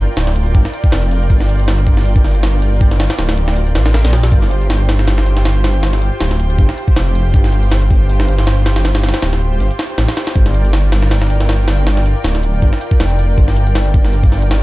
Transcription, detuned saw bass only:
0, 0, Header, 1, 2, 480
1, 0, Start_track
1, 0, Key_signature, -2, "minor"
1, 0, Tempo, 377358
1, 1654, Time_signature, 4, 2, 24, 8
1, 18599, End_track
2, 0, Start_track
2, 0, Title_t, "Detuned saw bass"
2, 0, Program_c, 0, 39
2, 214, Note_on_c, 0, 26, 84
2, 677, Note_off_c, 0, 26, 0
2, 696, Note_on_c, 0, 31, 106
2, 813, Note_off_c, 0, 31, 0
2, 1173, Note_on_c, 0, 29, 102
2, 1636, Note_off_c, 0, 29, 0
2, 1654, Note_on_c, 0, 31, 102
2, 2837, Note_off_c, 0, 31, 0
2, 2853, Note_on_c, 0, 31, 88
2, 3924, Note_off_c, 0, 31, 0
2, 4054, Note_on_c, 0, 26, 84
2, 4776, Note_on_c, 0, 33, 99
2, 4795, Note_off_c, 0, 26, 0
2, 5125, Note_off_c, 0, 33, 0
2, 5148, Note_on_c, 0, 34, 93
2, 5478, Note_off_c, 0, 34, 0
2, 5495, Note_on_c, 0, 31, 102
2, 6677, Note_off_c, 0, 31, 0
2, 6693, Note_on_c, 0, 31, 88
2, 7764, Note_off_c, 0, 31, 0
2, 7897, Note_on_c, 0, 26, 82
2, 8358, Note_off_c, 0, 26, 0
2, 8377, Note_on_c, 0, 31, 104
2, 8494, Note_off_c, 0, 31, 0
2, 8857, Note_on_c, 0, 29, 101
2, 9318, Note_off_c, 0, 29, 0
2, 9337, Note_on_c, 0, 31, 103
2, 10518, Note_off_c, 0, 31, 0
2, 10538, Note_on_c, 0, 31, 88
2, 11606, Note_off_c, 0, 31, 0
2, 11735, Note_on_c, 0, 26, 83
2, 12197, Note_off_c, 0, 26, 0
2, 12215, Note_on_c, 0, 31, 106
2, 12332, Note_off_c, 0, 31, 0
2, 12694, Note_on_c, 0, 33, 98
2, 12812, Note_off_c, 0, 33, 0
2, 13173, Note_on_c, 0, 31, 101
2, 14356, Note_off_c, 0, 31, 0
2, 14373, Note_on_c, 0, 31, 85
2, 15444, Note_off_c, 0, 31, 0
2, 15573, Note_on_c, 0, 26, 84
2, 16037, Note_off_c, 0, 26, 0
2, 16056, Note_on_c, 0, 31, 104
2, 16173, Note_off_c, 0, 31, 0
2, 16530, Note_on_c, 0, 29, 100
2, 16995, Note_off_c, 0, 29, 0
2, 17014, Note_on_c, 0, 31, 105
2, 18197, Note_off_c, 0, 31, 0
2, 18210, Note_on_c, 0, 31, 85
2, 18599, Note_off_c, 0, 31, 0
2, 18599, End_track
0, 0, End_of_file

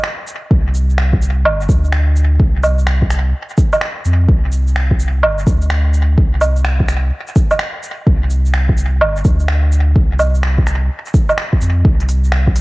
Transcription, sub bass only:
0, 0, Header, 1, 2, 480
1, 0, Start_track
1, 0, Tempo, 472441
1, 517, Time_signature, 4, 2, 24, 8
1, 12805, End_track
2, 0, Start_track
2, 0, Title_t, "Sub bass"
2, 0, Program_c, 0, 38
2, 515, Note_on_c, 0, 36, 91
2, 1473, Note_on_c, 0, 31, 89
2, 1489, Note_off_c, 0, 36, 0
2, 1701, Note_off_c, 0, 31, 0
2, 1713, Note_on_c, 0, 38, 97
2, 2424, Note_off_c, 0, 38, 0
2, 2434, Note_on_c, 0, 36, 93
2, 3384, Note_off_c, 0, 36, 0
2, 4116, Note_on_c, 0, 41, 76
2, 4343, Note_off_c, 0, 41, 0
2, 4352, Note_on_c, 0, 36, 94
2, 5312, Note_on_c, 0, 31, 92
2, 5328, Note_off_c, 0, 36, 0
2, 5541, Note_off_c, 0, 31, 0
2, 5554, Note_on_c, 0, 38, 97
2, 6264, Note_off_c, 0, 38, 0
2, 6274, Note_on_c, 0, 36, 95
2, 7225, Note_off_c, 0, 36, 0
2, 8194, Note_on_c, 0, 36, 93
2, 9152, Note_on_c, 0, 31, 88
2, 9167, Note_off_c, 0, 36, 0
2, 9381, Note_off_c, 0, 31, 0
2, 9395, Note_on_c, 0, 38, 98
2, 10105, Note_off_c, 0, 38, 0
2, 10115, Note_on_c, 0, 36, 93
2, 11065, Note_off_c, 0, 36, 0
2, 11797, Note_on_c, 0, 41, 77
2, 12024, Note_off_c, 0, 41, 0
2, 12038, Note_on_c, 0, 36, 95
2, 12805, Note_off_c, 0, 36, 0
2, 12805, End_track
0, 0, End_of_file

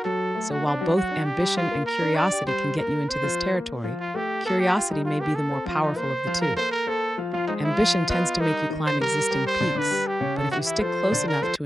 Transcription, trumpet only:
0, 0, Header, 1, 2, 480
1, 0, Start_track
1, 0, Key_signature, -2, "major"
1, 0, Tempo, 303490
1, 62, Time_signature, 4, 2, 24, 8
1, 18277, End_track
2, 0, Start_track
2, 0, Title_t, "Trumpet"
2, 0, Program_c, 0, 56
2, 69, Note_on_c, 0, 69, 82
2, 805, Note_on_c, 0, 66, 80
2, 828, Note_off_c, 0, 69, 0
2, 1033, Note_off_c, 0, 66, 0
2, 1051, Note_on_c, 0, 62, 70
2, 1484, Note_off_c, 0, 62, 0
2, 1516, Note_on_c, 0, 66, 79
2, 1981, Note_on_c, 0, 67, 79
2, 2005, Note_off_c, 0, 66, 0
2, 2462, Note_off_c, 0, 67, 0
2, 2484, Note_on_c, 0, 65, 89
2, 2920, Note_off_c, 0, 65, 0
2, 2942, Note_on_c, 0, 70, 95
2, 3407, Note_on_c, 0, 74, 94
2, 3431, Note_off_c, 0, 70, 0
2, 3895, Note_off_c, 0, 74, 0
2, 3901, Note_on_c, 0, 72, 85
2, 4348, Note_off_c, 0, 72, 0
2, 4388, Note_on_c, 0, 70, 81
2, 4888, Note_on_c, 0, 72, 95
2, 4912, Note_off_c, 0, 70, 0
2, 5596, Note_off_c, 0, 72, 0
2, 6321, Note_on_c, 0, 65, 86
2, 6576, Note_on_c, 0, 67, 91
2, 6599, Note_off_c, 0, 65, 0
2, 7040, Note_off_c, 0, 67, 0
2, 7050, Note_on_c, 0, 69, 84
2, 7270, Note_on_c, 0, 67, 92
2, 7293, Note_off_c, 0, 69, 0
2, 7507, Note_off_c, 0, 67, 0
2, 7530, Note_on_c, 0, 65, 75
2, 7761, Note_on_c, 0, 63, 68
2, 7785, Note_off_c, 0, 65, 0
2, 7983, Note_off_c, 0, 63, 0
2, 7992, Note_on_c, 0, 65, 80
2, 8230, Note_on_c, 0, 67, 83
2, 8254, Note_off_c, 0, 65, 0
2, 8467, Note_on_c, 0, 69, 79
2, 8491, Note_off_c, 0, 67, 0
2, 8947, Note_off_c, 0, 69, 0
2, 8979, Note_on_c, 0, 65, 79
2, 9187, Note_off_c, 0, 65, 0
2, 9204, Note_on_c, 0, 63, 76
2, 9439, Note_on_c, 0, 72, 90
2, 9463, Note_off_c, 0, 63, 0
2, 10137, Note_off_c, 0, 72, 0
2, 10146, Note_on_c, 0, 70, 97
2, 10369, Note_off_c, 0, 70, 0
2, 10385, Note_on_c, 0, 72, 103
2, 10609, Note_off_c, 0, 72, 0
2, 10620, Note_on_c, 0, 70, 96
2, 10891, Note_on_c, 0, 69, 93
2, 10915, Note_off_c, 0, 70, 0
2, 11358, Note_off_c, 0, 69, 0
2, 11588, Note_on_c, 0, 65, 87
2, 11810, Note_off_c, 0, 65, 0
2, 11823, Note_on_c, 0, 63, 70
2, 11932, Note_off_c, 0, 63, 0
2, 12081, Note_on_c, 0, 65, 101
2, 12743, Note_off_c, 0, 65, 0
2, 12817, Note_on_c, 0, 65, 84
2, 13292, Note_on_c, 0, 63, 91
2, 13315, Note_off_c, 0, 65, 0
2, 13758, Note_off_c, 0, 63, 0
2, 14020, Note_on_c, 0, 72, 104
2, 14226, Note_off_c, 0, 72, 0
2, 14258, Note_on_c, 0, 70, 99
2, 14912, Note_off_c, 0, 70, 0
2, 14977, Note_on_c, 0, 72, 98
2, 15470, Note_on_c, 0, 71, 95
2, 15494, Note_off_c, 0, 72, 0
2, 15928, Note_on_c, 0, 67, 84
2, 15951, Note_off_c, 0, 71, 0
2, 16394, Note_on_c, 0, 69, 89
2, 16417, Note_off_c, 0, 67, 0
2, 16621, Note_off_c, 0, 69, 0
2, 16631, Note_on_c, 0, 66, 83
2, 16737, Note_off_c, 0, 66, 0
2, 16855, Note_on_c, 0, 64, 80
2, 17097, Note_on_c, 0, 72, 92
2, 17121, Note_off_c, 0, 64, 0
2, 17821, Note_off_c, 0, 72, 0
2, 17842, Note_on_c, 0, 70, 90
2, 18075, Note_on_c, 0, 72, 87
2, 18098, Note_off_c, 0, 70, 0
2, 18277, Note_off_c, 0, 72, 0
2, 18277, End_track
0, 0, End_of_file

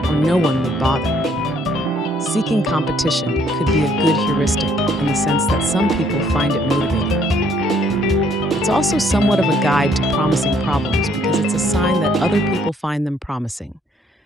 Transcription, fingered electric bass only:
0, 0, Header, 1, 2, 480
1, 0, Start_track
1, 0, Tempo, 403497
1, 46, Time_signature, 9, 3, 24, 8
1, 15095, End_track
2, 0, Start_track
2, 0, Title_t, "Fingered electric bass"
2, 0, Program_c, 0, 33
2, 44, Note_on_c, 0, 33, 94
2, 234, Note_off_c, 0, 33, 0
2, 255, Note_on_c, 0, 33, 80
2, 456, Note_off_c, 0, 33, 0
2, 635, Note_on_c, 0, 40, 74
2, 1002, Note_on_c, 0, 33, 80
2, 1020, Note_off_c, 0, 40, 0
2, 1099, Note_off_c, 0, 33, 0
2, 1240, Note_on_c, 0, 33, 82
2, 1432, Note_off_c, 0, 33, 0
2, 1618, Note_on_c, 0, 33, 75
2, 1803, Note_off_c, 0, 33, 0
2, 1967, Note_on_c, 0, 36, 85
2, 2156, Note_off_c, 0, 36, 0
2, 4365, Note_on_c, 0, 32, 81
2, 4557, Note_off_c, 0, 32, 0
2, 4739, Note_on_c, 0, 44, 84
2, 5020, Note_off_c, 0, 44, 0
2, 5081, Note_on_c, 0, 36, 86
2, 5275, Note_off_c, 0, 36, 0
2, 5321, Note_on_c, 0, 32, 92
2, 5515, Note_off_c, 0, 32, 0
2, 5678, Note_on_c, 0, 32, 78
2, 5873, Note_off_c, 0, 32, 0
2, 5929, Note_on_c, 0, 32, 96
2, 6214, Note_off_c, 0, 32, 0
2, 6287, Note_on_c, 0, 31, 89
2, 6384, Note_off_c, 0, 31, 0
2, 6522, Note_on_c, 0, 29, 85
2, 6716, Note_off_c, 0, 29, 0
2, 6910, Note_on_c, 0, 41, 85
2, 7187, Note_off_c, 0, 41, 0
2, 7253, Note_on_c, 0, 33, 87
2, 7443, Note_off_c, 0, 33, 0
2, 7490, Note_on_c, 0, 29, 91
2, 7681, Note_off_c, 0, 29, 0
2, 7853, Note_on_c, 0, 29, 82
2, 8042, Note_off_c, 0, 29, 0
2, 8084, Note_on_c, 0, 29, 96
2, 8371, Note_off_c, 0, 29, 0
2, 8446, Note_on_c, 0, 38, 88
2, 8544, Note_off_c, 0, 38, 0
2, 8687, Note_on_c, 0, 31, 87
2, 8879, Note_off_c, 0, 31, 0
2, 9045, Note_on_c, 0, 43, 82
2, 9332, Note_off_c, 0, 43, 0
2, 9396, Note_on_c, 0, 35, 86
2, 9592, Note_off_c, 0, 35, 0
2, 9640, Note_on_c, 0, 31, 98
2, 9834, Note_off_c, 0, 31, 0
2, 9993, Note_on_c, 0, 31, 83
2, 10190, Note_off_c, 0, 31, 0
2, 10235, Note_on_c, 0, 31, 92
2, 10525, Note_off_c, 0, 31, 0
2, 10581, Note_on_c, 0, 35, 87
2, 10688, Note_off_c, 0, 35, 0
2, 10836, Note_on_c, 0, 36, 89
2, 11031, Note_off_c, 0, 36, 0
2, 11196, Note_on_c, 0, 48, 81
2, 11485, Note_off_c, 0, 48, 0
2, 11564, Note_on_c, 0, 40, 83
2, 11755, Note_off_c, 0, 40, 0
2, 11802, Note_on_c, 0, 36, 92
2, 11994, Note_off_c, 0, 36, 0
2, 12184, Note_on_c, 0, 36, 78
2, 12367, Note_off_c, 0, 36, 0
2, 12426, Note_on_c, 0, 36, 85
2, 12702, Note_off_c, 0, 36, 0
2, 12753, Note_on_c, 0, 48, 87
2, 12854, Note_off_c, 0, 48, 0
2, 13003, Note_on_c, 0, 32, 91
2, 13193, Note_off_c, 0, 32, 0
2, 13363, Note_on_c, 0, 44, 83
2, 13647, Note_off_c, 0, 44, 0
2, 13734, Note_on_c, 0, 36, 84
2, 13919, Note_off_c, 0, 36, 0
2, 13963, Note_on_c, 0, 32, 91
2, 14152, Note_off_c, 0, 32, 0
2, 14339, Note_on_c, 0, 32, 85
2, 14521, Note_off_c, 0, 32, 0
2, 14567, Note_on_c, 0, 32, 93
2, 14848, Note_off_c, 0, 32, 0
2, 14923, Note_on_c, 0, 44, 88
2, 15017, Note_off_c, 0, 44, 0
2, 15095, End_track
0, 0, End_of_file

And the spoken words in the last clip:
or no one would bother. Seeking competition could be a good heuristic in the sense that some people find it motivating. It's also somewhat of a guide to promising problems because it's a sign that other people find them promising.